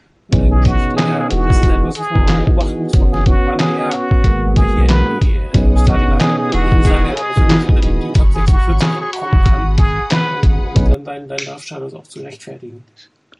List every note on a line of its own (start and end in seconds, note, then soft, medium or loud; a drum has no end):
0.31 0.75 B1 loud
0.31 1.30 B2 loud
0.31 1.29 B3 medium
0.31 1.30 C#4 medium
0.31 1.30 D#4 medium
0.31 1.31 G#4 loud
0.31 kick loud
0.31 closed hi-hat loud
0.52 0.64 G#4 medium
0.65 0.95 F#4 medium
0.65 kick medium
0.65 closed hi-hat medium
0.97 1.15 G#4 medium
0.97 snare loud
0.97 clap medium
0.97 closed hi-hat medium
1.19 1.30 G#4 medium
1.29 1.84 E1 loud
1.29 1.91 E3 medium
1.29 1.91 B3 medium
1.29 1.92 D#4 medium
1.29 1.92 F#4 medium
1.29 1.92 G#4 loud
1.29 closed hi-hat medium
1.50 kick medium
1.63 kick medium
1.63 closed hi-hat medium
1.95 2.45 G#4 medium
1.95 closed hi-hat medium
2.14 2.42 F#1 medium
2.14 2.25 E3 medium
2.14 2.26 B3 medium
2.14 2.27 D#4 medium
2.14 2.28 F#4 medium
2.14 2.28 G#4 loud
2.14 kick medium
2.27 2.58 E3 medium
2.27 2.58 B3 medium
2.27 2.59 D#4 medium
2.27 2.59 F#4 medium
2.27 2.59 G#4 medium
2.27 snare loud
2.27 clap medium
2.27 closed hi-hat medium
2.47 kick medium
2.60 2.91 E3 medium
2.60 2.91 B3 medium
2.60 2.92 D#4 medium
2.60 2.92 F#4 medium
2.60 2.92 G#4 medium
2.60 closed hi-hat medium
2.93 3.36 F#1 loud
2.93 3.24 B3 loud
2.93 3.24 C#4 medium
2.93 3.25 F#4 loud
2.93 kick loud
2.93 closed hi-hat loud
3.13 3.25 G#4 medium
3.13 snare soft
3.26 4.24 B3 medium
3.26 4.25 C#4 medium
3.26 3.55 F#4 medium
3.26 4.25 F#4 loud
3.26 kick medium
3.26 closed hi-hat medium
3.59 3.76 G#4 medium
3.59 snare loud
3.59 clap medium
3.59 closed hi-hat medium
3.79 3.91 G#4 medium
3.91 4.53 F#4 medium
3.91 closed hi-hat medium
4.11 kick medium
4.24 4.67 G#1 loud
4.24 4.55 G#2 medium
4.24 4.55 G#3 medium
4.24 4.55 A#3 medium
4.24 4.56 B3 medium
4.24 4.56 F#4 medium
4.24 kick medium
4.24 closed hi-hat medium
4.56 5.17 G#2 medium
4.56 5.18 G#3 medium
4.56 5.18 A#3 medium
4.56 5.18 B3 medium
4.56 5.19 F#4 loud
4.56 4.86 G#4 medium
4.56 kick medium
4.56 closed hi-hat medium
4.77 5.03 B1 medium
4.88 5.18 B4 medium
4.88 snare loud
4.88 clap medium
4.88 closed hi-hat medium
5.21 kick medium
5.21 closed hi-hat medium
5.53 5.97 B1 loud
5.53 6.52 B2 loud
5.53 6.50 B3 medium
5.53 6.52 C#4 medium
5.53 6.51 D#4 medium
5.53 8.12 G#4 medium
5.53 6.53 G#4 loud
5.53 6.51 F#5 medium
5.53 10.94 B5 medium
5.53 8.12 D#6 medium
5.53 kick loud
5.53 closed hi-hat loud
5.75 5.87 G#4 medium
5.87 6.17 F#4 medium
5.87 kick loud
5.87 closed hi-hat medium
6.07 6.18 F#1 loud
6.20 6.37 G#4 medium
6.20 snare loud
6.20 clap medium
6.20 closed hi-hat medium
6.39 6.51 G#4 medium
6.51 7.06 E1 loud
6.51 7.13 E3 loud
6.51 6.68 E3 medium
6.51 7.13 B3 medium
6.51 6.68 D#4 medium
6.51 7.13 D#4 medium
6.51 7.14 F#4 medium
6.51 7.15 F#4 medium
6.51 6.68 G#4 loud
6.51 7.14 G#4 loud
6.51 8.14 D#5 medium
6.51 closed hi-hat medium
6.72 kick loud
6.85 7.30 E3 loud
6.85 7.30 D#4 loud
6.85 7.30 G#4 loud
6.85 kick loud
6.85 closed hi-hat medium
7.15 7.65 G#4 medium
7.15 closed hi-hat medium
7.35 7.47 E3 medium
7.35 7.48 B3 medium
7.35 7.48 D#4 medium
7.35 7.49 F#4 medium
7.35 7.50 G#4 loud
7.35 kick medium
7.48 7.80 E3 medium
7.48 7.80 B3 medium
7.48 7.80 D#4 medium
7.48 7.81 F#4 medium
7.48 7.81 G#4 medium
7.48 snare loud
7.48 clap medium
7.48 closed hi-hat medium
7.69 kick loud
7.82 7.99 D#1 loud
7.82 8.13 E3 medium
7.82 8.13 B3 medium
7.82 8.13 D#4 medium
7.82 8.14 F#4 medium
7.82 8.14 G#4 medium
7.82 closed hi-hat medium
8.15 8.58 F#1 loud
8.15 9.45 F#4 medium
8.15 9.45 C#5 medium
8.15 9.45 C#6 medium
8.15 kick loud
8.15 closed hi-hat loud
8.35 8.46 G#4 medium
8.35 snare soft
8.47 8.77 F#4 medium
8.47 kick loud
8.47 closed hi-hat medium
8.68 8.79 G#1 loud
8.81 8.98 G#4 medium
8.81 snare loud
8.81 clap medium
8.81 closed hi-hat medium
9.01 9.13 G#4 medium
9.13 9.75 F#4 medium
9.13 closed hi-hat medium
9.33 9.44 F#1 loud
9.33 kick loud
9.45 9.99 G#1 loud
9.45 10.94 G#4 medium
9.45 10.94 F#5 medium
9.45 10.74 D#6 medium
9.45 kick loud
9.45 closed hi-hat medium
9.78 10.08 G#4 medium
9.78 kick loud
9.78 closed hi-hat medium
10.10 10.41 B4 medium
10.10 snare loud
10.10 clap loud
10.10 closed hi-hat medium
10.43 10.59 G#1 medium
10.43 kick medium
10.43 closed hi-hat medium
10.74 10.94 B1 loud
10.74 10.94 B2 loud
10.74 10.94 B3 medium
10.74 10.94 C#4 medium
10.74 10.94 D#4 medium
10.74 10.94 G#4 loud
10.74 10.94 D#6 medium
10.74 kick loud
10.74 closed hi-hat loud